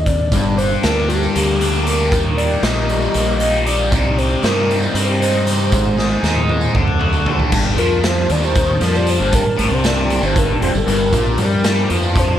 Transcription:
Already playing: D#2
0.06 D5, kick, closed hi-hat
0.32 G1 G2 G3 A#3 D4 A#4, kick, closed hi-hat, tambourine
0.58 G4 C5, closed hi-hat
0.71 tambourine
0.83 D2 D4 A#4, snare, closed hi-hat, tambourine
1.09 G3 G4, closed hi-hat
1.23 tambourine
1.35 D2 A#3, closed hi-hat
1.60 D4, closed hi-hat, tambourine
1.74 tambourine
1.85 G4 A#4, closed hi-hat, tambourine
2.10 D#2 D#3 D#4 A#4, kick, closed hi-hat, tambourine
2.37 G4 D5, closed hi-hat
2.52 tambourine
2.63 A#1 D#4 D#5, snare, closed hi-hat, tambourine
2.89 G3, closed hi-hat
3.02 tambourine
3.14 A#1 A#3, closed hi-hat
3.40 D#4, closed hi-hat, tambourine
3.54 tambourine
3.66 G4 D5, closed hi-hat, tambourine
3.91 C2 C3 C4 D#4 C5, kick, closed hi-hat, tambourine
4.16 G4 C5, closed hi-hat
4.31 tambourine
4.42 G2 D#4 A#4, snare, closed hi-hat, tambourine
4.68 G3, closed hi-hat
4.82 tambourine
4.94 G2 C4 C5, closed hi-hat
5.19 D#4, closed hi-hat, tambourine
5.33 tambourine
5.45 G4, closed hi-hat, tambourine
5.71 G#1 G#2 G#3, kick, closed hi-hat, tambourine
5.85 tambourine
5.97 G#4, snare
6.23 D#2 D#4, snare, tambourine
6.37 high tom, tambourine
6.48 G#3, high tom, tambourine
6.61 tambourine
6.73 D2 D3 F#3 D4 A4, kick, mid tom
6.88 mid tom
6.99 F#4, mid tom
7.13 tambourine
7.26 A4, floor tom
7.40 floor tom
7.51 G1 G2 G3 A#3 D4 A5, kick, crash, tambourine
7.76 F2 F3 A#4, closed hi-hat
8.04 C5, snare, closed hi-hat, tambourine
8.15 G3
8.29 D#2 D#3 D5, closed hi-hat
8.43 C5, tambourine
8.55 kick, closed hi-hat
8.79 F2 F3 G3 A#4, snare, closed hi-hat
8.95 D5, tambourine
9.07 C5, closed hi-hat
9.19 G1 G2, tambourine
9.33 A#4, kick, closed hi-hat, tambourine
9.40 G2
9.44 muted distorted electric guitar stroke, muted fingered electric bass stroke
9.57 A1 A2, closed hi-hat
9.69 C2 C3
9.74 C5
9.84 D5, snare, closed hi-hat, tambourine
10.01 D3
10.10 closed hi-hat
10.21 G1 G2 C5, tambourine
10.36 A#4, kick, closed hi-hat
10.59 F1 F2 G3, closed hi-hat
10.63 C5
10.74 G1 G2 A#4, tambourine
10.86 G1 G2, closed hi-hat
11.00 tambourine
11.12 A#1 A#2 F3 C4 D4 A#4, kick, closed hi-hat, tambourine
11.25 G3
11.38 G2 G3, closed hi-hat
11.64 snare, closed hi-hat, tambourine
11.77 tambourine
11.85 G2 F3
11.90 F2, closed hi-hat
12.03 tambourine
12.16 C5, kick, closed hi-hat

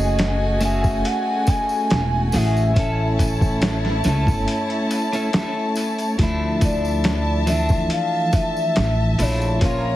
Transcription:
Already playing: F#1 A3 C#4 F#4 G#4 D#5 G#5
0.18 snare, open hi-hat, tambourine
0.60 A3 C#4 F#4 E5, open hi-hat, tambourine
0.65 G#4
0.84 kick, tambourine
1.05 F#5, open hi-hat, tambourine
1.47 G#5, kick, open hi-hat, tambourine
1.69 tambourine
1.90 E1, snare, open hi-hat, tambourine
2.32 A1 A3 C#4 F#4 G#4 E5, open hi-hat, tambourine
2.57 tambourine
2.74 A3 C#4 E4 C#5 A5, kick, open hi-hat, tambourine
2.79 A4
3.19 kick, open hi-hat, tambourine
3.41 kick, tambourine
3.61 snare, open hi-hat, tambourine
3.85 snare
4.04 C#2 A3 C#4 E4, snare, open hi-hat, tambourine
4.09 A4
4.27 G1, kick, tambourine
4.48 open hi-hat, tambourine
4.70 closed hi-hat
4.91 open hi-hat, tambourine
5.13 A3 C#4 E4 A4, closed hi-hat, tambourine
5.33 A3 C#4 E4 A4, snare, open hi-hat, tambourine
5.76 open hi-hat, tambourine
5.98 closed hi-hat, tambourine
6.18 D2 F3 A3 D4 E5 A5, kick, open hi-hat, tambourine
6.23 E4
6.61 D5, kick, open hi-hat, tambourine
6.85 tambourine
7.04 snare, open hi-hat, tambourine
7.46 F3 A3 D4 E5, open hi-hat, tambourine
7.52 E3
7.69 kick, tambourine
7.90 F5, open hi-hat, tambourine
8.33 E5, kick, open hi-hat, tambourine
8.56 tambourine
8.76 A1, snare, open hi-hat, tambourine
9.18 A#1 F3 A3 D4 E4 C#5, open hi-hat, tambourine
9.42 tambourine
9.59 F3 A#3 C#4 C#5 A#5, kick, open hi-hat, tambourine
9.65 F4

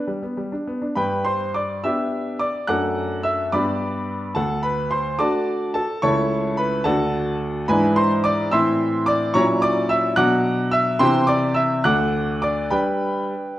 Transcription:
0.07 G3
0.23 B3
0.37 G3
0.52 D4
0.67 B3
0.82 D4
0.95 G2 B4 G5 B5
1.25 C5 C6
1.54 D5 D6
1.84 B3 D4 G4 E5 E6
2.39 D5 D6
2.68 F#2 A3 D4 A4 F#5 D6 F#6
3.23 E5 E6
3.52 G2 B3 D4 G4 D5 B5 D6
4.35 D2 A4 F#5 A5
4.63 B4 B5
4.91 C5 C6
5.19 A3 D4 F#4 D5 A5 D6
5.74 A4 A5
6.02 C#2 A3 E4 A4 C#5 A5 C#6
6.57 B4 B5
6.84 D2 A3 D4 F#4 A4 F#5 A5
7.68 G#2 E3 D4 E4 B4 G#5 B5
7.96 C5 C6
8.24 D5 D6
8.51 A2 E3 C4 E4 E5 C6 E6
9.06 D5 D6
9.34 A#2 F#3 C#4 E4 C#5 A#5 C#6
9.62 D5 D6
9.89 E5 E6
10.16 B2 F#3 D4 F#5 D6 F#6
10.71 E5 E6
10.99 C3 E3 C4 G4 C5 G5 C6
11.27 D5 D6
11.55 E5 E6
11.84 D2 D3 A3 D4 F#5 D6 F#6
12.42 D5 D6
12.70 G3 D4 B4 G5 B5

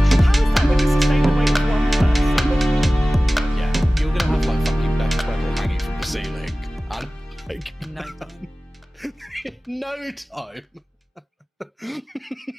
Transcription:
Already playing: G1 G3 D4 F4 A#4 A5
0.11 closed hi-hat, low bongo
0.19 D1 D3, kick
0.34 A3, closed hi-hat
0.56 finger snap, kick, closed hi-hat
0.62 D3 D4
0.67 F#4 C5
0.79 F#4, closed hi-hat
1.02 closed hi-hat
1.24 low bongo
1.47 closed hi-hat
1.55 finger snap
1.93 closed hi-hat
2.00 kick, low bongo
2.15 closed hi-hat
2.38 finger snap, kick, closed hi-hat
2.42 D3 D4
2.47 F#4 C5
2.61 closed hi-hat
2.83 kick, closed hi-hat
3.14 kick
3.29 closed hi-hat
3.37 finger snap
3.74 closed hi-hat, low bongo
3.82 D#1 D#3, kick
3.92 A#3
3.97 closed hi-hat
4.06 G4
4.20 finger snap, kick, closed hi-hat
4.24 D#3 A#3
4.30 D4 G4
4.37 F4
4.43 closed hi-hat
4.66 closed hi-hat
5.11 closed hi-hat
5.19 finger snap
5.57 closed hi-hat
5.65 kick
5.80 closed hi-hat
6.02 finger snap, kick, closed hi-hat
6.07 D#3 A#3
6.12 D4 G4
6.24 closed hi-hat
6.47 kick, closed hi-hat
6.78 kick
6.93 closed hi-hat
7.01 finger snap
7.38 closed hi-hat
7.46 F1 F3, kick
7.56 C4
7.61 closed hi-hat
7.84 finger snap, kick, closed hi-hat
7.89 F3 C4
7.95 D#4 A4
8.00 A4
8.07 closed hi-hat
8.30 closed hi-hat
8.74 closed hi-hat
8.83 finger snap
9.20 closed hi-hat
9.28 kick
9.42 closed hi-hat
9.65 finger snap, kick, closed hi-hat
9.70 F3 C4
9.75 D#4 A4
9.87 closed hi-hat
10.10 kick, closed hi-hat
10.33 closed hi-hat
10.41 kick
10.55 closed hi-hat
10.63 finger snap
10.78 closed hi-hat
11.01 closed hi-hat

